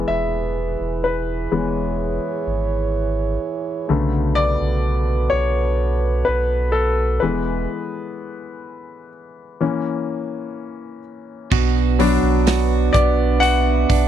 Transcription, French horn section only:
Already playing: E3 E4 G#4 B4
1.51 C#5
3.89 B3 F#4 A4 B4
7.22 E3 E4 G#4 B4
11.52 B3 D4 F#4 B4
13.43 E5

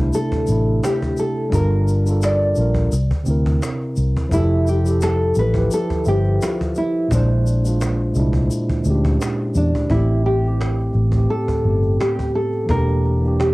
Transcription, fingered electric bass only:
0.32 muted fingered electric bass stroke
0.49 A1
1.53 G1
2.58 A#1
2.93 C2
3.11 muted fingered electric bass stroke
3.27 D2
3.97 C2
4.32 F1
5.37 A1
5.91 muted fingered electric bass stroke
6.07 G1
7.11 A#1
8.16 C2
8.69 muted fingered electric bass stroke
8.86 D2
9.55 E2
9.90 A1
10.95 A1
11.48 muted fingered electric bass stroke
11.65 G1
12.69 E1

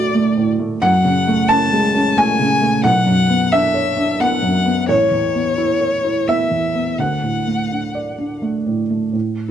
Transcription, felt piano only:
Already playing: D2 A2 A3 F#4 A4 D5 E5
0.14 A3
0.37 A2
0.59 A3
0.82 F#2 F#5
1.05 C#3
1.27 A3
1.49 C#4 A5
1.72 G#3
1.95 C#4
2.17 A3 G#5
2.39 C#3
2.62 A3
2.84 B1 F#5
3.06 F#2
3.29 B3
3.52 D4 E5
3.74 C#5
3.97 D4
4.20 B3 F#5
4.42 F#2
4.66 B3
4.89 A1 C#5
5.11 E2
5.35 B3
5.58 E4
5.81 C#5
6.04 E4
6.28 B3 E5
6.51 E2
6.75 B3
6.99 D2 F#5
7.23 A2
7.47 A3
7.71 D4
7.95 D5
8.18 D4
8.42 A3
8.67 A2
8.90 A3
9.13 A2

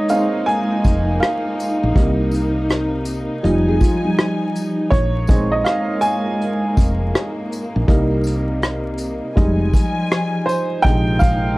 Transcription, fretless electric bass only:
0.85 F1
1.83 A#1
1.96 C2
3.44 F1
4.92 A#1
6.78 F1
7.76 A#1
7.88 C2
9.37 F1
10.85 A#1

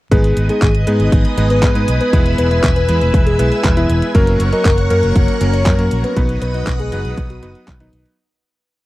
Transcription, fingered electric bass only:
0.11 G#1
0.37 G#1
0.62 G#1
0.87 G#2
1.00 G#1
1.12 G#1
1.38 G#1
1.63 G#2
1.88 B1
2.13 E1
2.38 E1
2.63 E1
2.89 E2
3.01 E1
3.14 E1
3.39 B1
3.64 E1
3.90 E1
4.15 F#1
4.40 F#1
4.65 F#1
4.91 F#2
5.03 F#1
5.16 F#1
5.41 F#1
5.66 F#2
5.91 A#1
6.17 B1
6.42 B1
6.67 B1
6.92 F#1
7.05 B1
7.17 B1
7.43 F#1
7.68 B1
7.93 B1

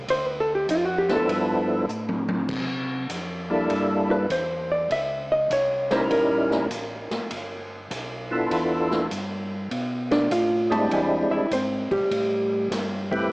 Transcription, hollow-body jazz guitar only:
0.10 C5
0.27 B4
0.40 A4
0.55 G4
0.71 F4
0.85 F#4
0.98 G4
1.16 A4
1.31 B4
4.11 B4
4.32 C5
4.72 D5
4.92 E5
5.32 D#5
5.53 C#5
5.92 C5
6.12 A#4
10.12 D4 D5
10.32 F4 F5
10.71 A3 A5
10.93 G#3 G#5
11.31 E4 E5
11.53 C4 C5
11.92 G3 G4

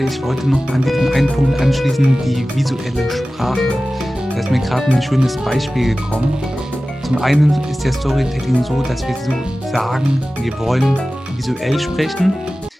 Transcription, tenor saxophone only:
Already playing: G4
0.09 F#4
0.86 B4
1.30 A#4
1.45 B4
1.76 B4
1.91 A#4
2.97 A#4
3.12 B4
3.26 D#4
3.42 F#4
3.56 A#4
3.72 A4
4.17 F#4
4.32 E4
4.48 C4
4.62 A#3
4.76 D4
4.93 C#4
5.24 F#4
5.39 G#4
5.54 A4
8.09 D#4
8.25 A#3
8.40 F#3
8.56 G#3
8.70 B3
8.86 E4
9.02 C4
9.17 C#4
9.31 E4
9.63 D#4
9.79 B3
10.81 G#4
10.98 E4
11.59 D#4
11.74 F4
12.05 G4
12.20 E4
12.34 F#4

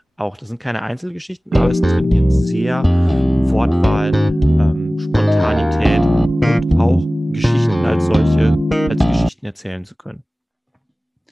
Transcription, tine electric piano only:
1.52 F3 A#3 D#4 G4
3.84 D#3 G#3 C#4 F#4
5.28 D#5
5.57 F5
5.85 D#3 G#3 C#4 F4
8.14 D#3 G#3 C#4 F4

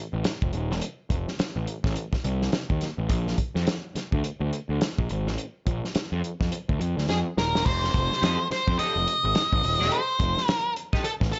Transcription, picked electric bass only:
0.13 A1
0.42 F1
0.53 D#1
0.71 E1
1.10 F1
1.39 muted picked electric bass stroke
1.56 A1
1.84 A1
2.13 muted picked electric bass stroke
2.25 C2
2.53 muted picked electric bass stroke
2.70 D#2
2.98 A1
3.09 A#1
3.55 F2
3.95 muted picked electric bass stroke
4.12 D2
4.40 D2
4.69 D2
4.98 A#1
5.10 G#1
5.27 A1
5.66 A#1
5.95 muted picked electric bass stroke
6.12 F2
6.41 F2
6.69 D2
6.81 F2
6.97 D2
7.08 F2
7.37 D#1
7.54 E1
7.66 F1
7.94 F1
8.22 F2
8.50 muted picked electric bass stroke
8.67 F2
8.79 muted picked electric bass stroke
8.96 F1
9.24 G#1
9.53 A1
9.63 D#1
9.80 E1
10.20 F1
11.21 A1

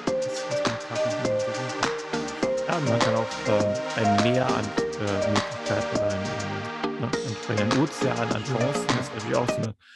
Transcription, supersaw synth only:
0.07 D#3 D4 G4
2.43 C4 A#4
4.78 A#3 G4
7.14 D3 A#3 G#4
9.49 D#3 D4 G4

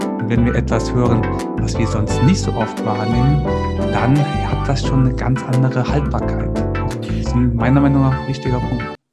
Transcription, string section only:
2.09 A4 A5
2.44 G4 G5
2.78 F#4 F#5
3.48 B4 B5
3.80 G4 G5
4.15 G4 G5
7.61 A4 A5

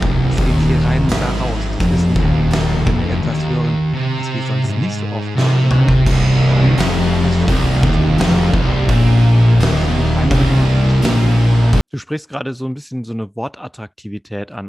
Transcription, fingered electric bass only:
0.03 C1
0.38 D#1
1.09 G#1
1.80 F1
2.16 D#1
2.87 F1
6.06 C1
6.78 F1
7.48 C1
7.83 D#1
8.19 F1
8.53 C1
8.89 A#1
9.60 D#1
10.31 C1
11.03 A#1
11.73 C1

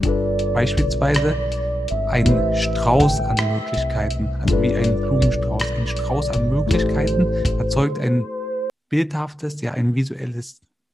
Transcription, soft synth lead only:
0.04 D5
1.17 D5
1.91 E5
3.01 G5
3.40 E5
4.51 D5
5.62 D5
6.73 C5
7.83 C5

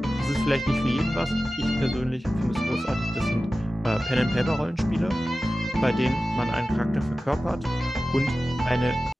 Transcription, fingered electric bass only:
0.04 C2
0.35 F1
0.66 F1
0.99 F1
1.62 F1
2.25 A1
2.57 E2
2.88 A1
3.20 A1
3.52 A1
4.16 A1
4.79 A1
5.11 E2
5.43 A1
5.74 A1
6.06 A1
6.69 D2
7.33 E1
7.65 B1
7.97 E1
8.28 E1
8.59 E1

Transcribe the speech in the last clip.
das ist vielleicht nicht für jeden was. Ich persönlich finde es großartig. Das sind äh, Pen-and-Paper-Rollenspiele, bei denen man einen Charakter verkörpert und eine